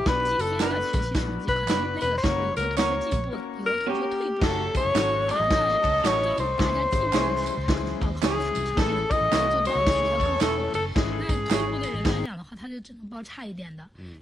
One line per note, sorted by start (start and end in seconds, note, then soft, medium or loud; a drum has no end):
0.06 0.32 B1 loud
0.06 0.26 B3 loud
0.06 0.26 D4 medium
0.06 0.26 F#4 medium
0.06 0.27 B4 loud
0.06 0.42 B4 loud
0.06 kick loud
0.06 snare loud
0.06 closed hi-hat medium
0.38 0.81 F#1 medium
0.38 0.52 B3 medium
0.38 0.53 D4 medium
0.38 0.53 F#4 medium
0.38 0.62 A4 loud
0.38 0.53 B4 medium
0.38 closed hi-hat medium
0.38 tambourine medium
0.60 0.99 B3 medium
0.60 0.73 D4 medium
0.60 0.99 D4 medium
0.60 0.74 F#4 medium
0.60 0.99 F#4 medium
0.60 0.74 B4 medium
0.60 1.12 B4 medium
0.60 0.99 B4 medium
0.60 0.74 D5 medium
0.60 snare loud
0.60 clap medium
0.60 closed hi-hat medium
0.60 tambourine loud
0.93 1.36 A#1 medium
0.93 kick loud
0.93 closed hi-hat medium
0.93 tambourine medium
1.14 1.53 B3 medium
1.14 1.53 D4 medium
1.14 1.53 F#4 medium
1.14 1.53 B4 medium
1.14 kick medium
1.14 snare loud
1.14 closed hi-hat medium
1.14 tambourine medium
1.47 1.69 B1 medium
1.47 1.99 B4 loud
1.47 kick medium
1.47 closed hi-hat medium
1.68 1.95 F#1 medium
1.68 2.07 B3 medium
1.68 1.82 D4 medium
1.68 2.07 D4 medium
1.68 1.82 F#4 medium
1.68 2.07 F#4 medium
1.68 1.83 B4 medium
1.68 2.08 B4 medium
1.68 1.83 D5 loud
1.68 snare loud
1.68 clap medium
1.68 closed hi-hat loud
1.68 tambourine medium
2.01 2.19 E1 medium
2.01 2.17 B4 loud
2.01 closed hi-hat medium
2.01 tambourine medium
2.18 2.24 C5 medium
2.23 2.49 F#1 loud
2.23 2.44 A#3 loud
2.23 2.44 C#4 loud
2.23 2.44 F#4 loud
2.23 2.44 A#4 loud
2.23 2.56 C#5 loud
2.23 kick loud
2.23 snare loud
2.23 closed hi-hat medium
2.23 tambourine soft
2.57 2.99 C#2 loud
2.57 2.70 A#3 medium
2.57 2.70 C#4 medium
2.57 2.70 F#4 medium
2.57 2.76 A#4 medium
2.57 2.71 A#4 medium
2.57 closed hi-hat medium
2.57 tambourine medium
2.77 3.15 A#3 medium
2.77 3.15 C#4 medium
2.77 2.91 C#4 medium
2.77 3.15 F#4 medium
2.77 2.91 F#4 medium
2.77 3.16 A#4 medium
2.77 2.92 A#4 medium
2.77 3.28 C#5 medium
2.77 2.92 C#5 medium
2.77 snare loud
2.77 clap medium
2.77 closed hi-hat medium
2.77 tambourine loud
3.11 3.28 A#1 medium
3.11 kick medium
3.11 closed hi-hat medium
3.11 tambourine medium
3.32 3.69 A#3 medium
3.32 3.70 C#4 medium
3.32 3.70 F#4 medium
3.32 3.70 A#4 medium
3.66 3.86 A#4 loud
3.87 4.25 A#3 medium
3.87 4.00 C#4 loud
3.87 4.25 C#4 medium
3.87 4.00 F#4 loud
3.87 4.46 G4 medium
3.87 4.00 A#4 medium
3.87 4.25 A#4 medium
3.87 4.00 C#5 loud
3.87 4.25 F#5 medium
4.40 4.68 F#1 loud
4.40 4.68 F#3 loud
4.40 4.61 F#3 medium
4.40 4.62 A3 medium
4.40 4.67 C#4 loud
4.40 4.61 C#4 medium
4.40 4.62 F#4 medium
4.40 4.68 A4 loud
4.40 4.62 A4 loud
4.40 4.76 A4 loud
4.40 kick loud
4.40 snare loud
4.40 crash loud
4.40 tambourine soft
4.73 4.87 F#3 medium
4.73 4.92 G#3 medium
4.73 4.87 A3 medium
4.73 4.87 C#4 medium
4.73 4.92 E4 medium
4.73 4.87 F#4 medium
4.73 4.92 G#4 loud
4.73 4.87 A4 medium
4.73 5.27 C#5 loud
4.73 kick medium
4.73 ride medium
4.73 tambourine medium
4.85 4.93 F#1 medium
4.94 5.30 G#1 loud
4.94 5.22 C#3 medium
4.94 5.32 F#3 medium
4.94 5.33 A3 medium
4.94 5.22 A3 medium
4.94 5.08 C#4 medium
4.94 5.33 C#4 medium
4.94 5.33 F#4 medium
4.94 5.22 F#4 loud
4.94 5.09 F#4 loud
4.94 5.33 A4 medium
4.94 5.09 A4 medium
4.94 5.09 C#5 medium
4.94 snare loud
4.94 clap loud
4.94 ride medium
4.94 tambourine loud
5.27 5.45 G#3 loud
5.27 5.45 E4 loud
5.27 5.45 G#4 loud
5.27 ride medium
5.27 tambourine medium
5.31 6.08 D#5 loud
5.39 5.74 A1 medium
5.48 5.76 F#3 medium
5.48 5.87 F#3 medium
5.48 5.87 A3 medium
5.48 5.76 C#4 medium
5.48 5.87 C#4 medium
5.48 5.88 F#4 medium
5.48 5.76 A4 medium
5.48 5.87 A4 medium
5.48 kick loud
5.48 snare loud
5.48 ride medium
5.48 tambourine medium
5.68 snare soft
5.80 6.00 C#2 medium
5.80 6.33 F#3 loud
5.80 6.33 C#4 loud
5.80 6.34 A4 loud
5.80 kick medium
5.85 ride medium
5.85 tambourine soft
6.04 6.30 A1 medium
6.04 6.42 F#3 medium
6.04 6.42 A3 medium
6.04 6.17 C#4 medium
6.04 6.42 C#4 medium
6.04 6.17 F#4 medium
6.04 6.42 F#4 medium
6.04 6.18 A4 medium
6.04 6.42 A4 medium
6.04 6.18 C#5 loud
6.04 6.39 C#5 loud
6.04 snare loud
6.04 clap loud
6.04 ride medium
6.04 tambourine medium
6.38 6.55 C2 medium
6.38 7.99 C5 loud
6.38 ride medium
6.38 tambourine medium
6.58 6.85 C#2 loud
6.58 6.78 E3 medium
6.58 6.79 G#3 medium
6.58 6.79 C#4 medium
6.58 6.79 E4 medium
6.58 6.79 G#4 loud
6.58 kick loud
6.58 snare loud
6.58 ride medium
6.91 7.09 G#1 medium
6.91 7.05 E3 medium
6.91 7.05 G#3 medium
6.91 7.05 C#4 medium
6.91 7.05 E4 medium
6.91 7.05 G#4 medium
6.91 kick medium
6.91 ride medium
6.91 tambourine medium
7.13 7.48 C2 medium
7.13 7.51 E3 loud
7.13 7.51 G#3 medium
7.13 7.27 C#4 medium
7.13 7.51 C#4 medium
7.13 7.51 E4 medium
7.13 7.27 E4 loud
7.13 7.51 G#4 loud
7.13 7.27 G#4 medium
7.13 7.27 C#5 loud
7.13 snare loud
7.13 clap loud
7.13 ride medium
7.13 tambourine loud
7.46 ride medium
7.46 tambourine medium
7.57 7.92 C#2 medium
7.68 8.06 E3 medium
7.68 8.06 G#3 medium
7.68 8.06 C#4 medium
7.68 8.06 E4 medium
7.68 8.06 G#4 loud
7.68 kick medium
7.68 snare loud
7.68 ride medium
7.68 tambourine medium
7.85 snare soft
8.01 8.18 D#2 medium
8.01 kick medium
8.01 ride medium
8.22 8.49 C#2 medium
8.22 8.60 E3 medium
8.22 8.60 G#3 medium
8.22 8.35 C#4 medium
8.22 8.60 C#4 medium
8.22 8.36 E4 medium
8.22 8.60 E4 medium
8.22 8.60 G#4 medium
8.22 8.36 G#4 medium
8.22 8.81 G#4 loud
8.22 8.36 C#5 loud
8.22 snare loud
8.22 clap loud
8.22 ride medium
8.22 tambourine medium
8.55 8.73 C2 medium
8.55 ride medium
8.55 tambourine medium
8.76 9.03 A1 loud
8.76 8.97 E3 medium
8.76 9.04 E3 loud
8.76 8.97 A3 medium
8.76 9.03 C#4 loud
8.76 8.97 C#4 medium
8.76 8.97 E4 medium
8.76 9.03 A4 loud
8.76 8.97 A4 loud
8.76 9.13 A4 loud
8.76 kick loud
8.76 snare loud
8.76 ride medium
8.76 tambourine soft
9.09 9.23 E3 medium
9.09 9.27 G#3 medium
9.09 9.23 A3 medium
9.09 9.23 C#4 medium
9.09 9.27 E4 medium
9.09 9.23 E4 medium
9.09 9.27 G#4 medium
9.09 9.23 A4 medium
9.09 9.66 D#5 loud
9.09 kick medium
9.09 ride medium
9.09 tambourine medium
9.21 9.29 A1 loud
9.32 9.66 C2 loud
9.32 9.69 E3 medium
9.32 9.58 F#3 medium
9.32 9.70 A3 medium
9.32 9.45 C#4 medium
9.32 9.69 C#4 medium
9.32 9.58 D#4 medium
9.32 9.45 E4 medium
9.32 9.70 E4 medium
9.32 9.58 F#4 loud
9.32 9.45 A4 medium
9.32 9.70 A4 medium
9.32 9.45 C#5 loud
9.32 snare loud
9.32 clap loud
9.32 ride medium
9.32 tambourine loud
9.64 9.82 F#3 loud
9.64 9.82 D#4 loud
9.64 9.82 F#4 loud
9.64 10.38 C#5 loud
9.64 ride medium
9.64 tambourine medium
9.75 10.19 C#2 loud
9.86 10.24 E3 medium
9.86 10.13 G#3 medium
9.86 10.24 A3 medium
9.86 10.24 C#4 medium
9.86 10.13 E4 medium
9.86 10.24 E4 medium
9.86 10.13 G#4 loud
9.86 10.24 A4 medium
9.86 kick loud
9.86 snare loud
9.86 ride medium
9.86 tambourine medium
10.04 snare soft
10.18 10.36 E2 medium
10.18 10.70 E3 loud
10.18 10.70 C#4 loud
10.18 10.70 A4 loud
10.18 kick medium
10.18 ride medium
10.18 tambourine soft
10.41 10.67 E1 loud
10.41 10.78 E3 medium
10.41 10.78 A3 medium
10.41 10.54 C#4 loud
10.41 10.78 C#4 medium
10.41 10.54 E4 loud
10.41 10.79 E4 medium
10.41 10.72 A4 loud
10.41 10.79 A4 medium
10.41 10.54 A4 loud
10.41 10.54 C#5 loud
10.41 snare loud
10.41 clap medium
10.41 ride medium
10.41 tambourine medium
10.74 10.91 F#1 medium
10.74 10.84 A4 medium
10.74 ride medium
10.74 tambourine medium
10.95 11.21 G#1 loud
10.95 11.15 E3 loud
10.95 11.15 G#3 loud
10.95 11.15 C#4 medium
10.95 11.15 E4 medium
10.95 11.16 G#4 loud
10.95 12.26 G#4 medium
10.95 kick loud
10.95 snare loud
10.95 ride medium
10.95 tambourine soft
11.29 11.45 G#2 medium
11.29 11.41 E3 medium
11.29 11.41 G#3 medium
11.29 11.42 C#4 medium
11.29 11.42 E4 medium
11.29 11.42 G#4 medium
11.29 kick medium
11.29 ride medium
11.29 tambourine medium
11.50 11.84 G#1 loud
11.50 11.87 E3 medium
11.50 11.87 G#3 medium
11.50 11.87 C#4 medium
11.50 11.63 C#4 medium
11.50 11.87 E4 medium
11.50 11.63 E4 medium
11.50 11.87 G#4 medium
11.50 11.64 G#4 loud
11.50 11.64 C#5 medium
11.50 snare loud
11.50 clap loud
11.50 ride medium
11.50 tambourine loud
11.83 ride medium
11.83 tambourine medium
11.93 12.02 A1 medium
12.04 12.26 G#1 loud
12.04 12.26 D#3 medium
12.04 12.26 G#3 medium
12.04 12.26 C4 medium
12.04 12.26 D#4 medium
12.04 12.26 G#4 loud
12.04 kick medium
12.04 snare loud
12.04 ride medium
12.04 tambourine medium